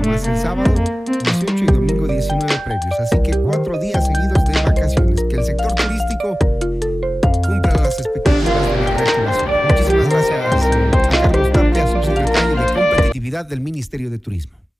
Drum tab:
CC |------------------------------------------------|------------------------------------------------|------------------------------------------------|------------------------------------------------|
HH |x-----x-----------x--x--x-----x-x-x-x-x-x-x-----|x-----x-----------x--x--x--------x--------x-----|x-----x-----------x--x--x-----x--x--------x-----|x-----x-----------x--x--x--------x--------x-----|
CP |------------------------------------x-----------|------------------------x-----------------------|------------------------------------x-----------|------------------------x-----------------------|
SD |------------------------------------o-----o-----|------------------------o-----------------------|------------------------------------o-----------|------------------------o-----------------------|
BD |------------------o-----------------------------|o-----------------------------------------o-----|------------------------------o--------o--------|o-----------------------------------------o-----|

CC |------------------------------------------------|x-----------------------------------------------|------------------------------------------------|------------------------------------------------|
HH |x-----x-----------x--x--x-----x-x-x-x-x-x-------|x-----x-----------x--x--x--------x--------x-----|x-----x-----------x--x--x-----x--x--------x-----|x-----x-----------x--x--x--------x--------x-----|
CP |------------------------------------------------|------------------------x-----------------------|------------------------------------x-----------|------------------------x-----------------------|
SD |------------------------------------------------|------------------------o-----------------r-----|------------------------------------o-----r-----|------------------------o-----------------r-----|
BD |------------------o-----------o--o--------------|o-----------------------------------------o-----|------------------------------o--------o--------|o-----------------------------------------o-----|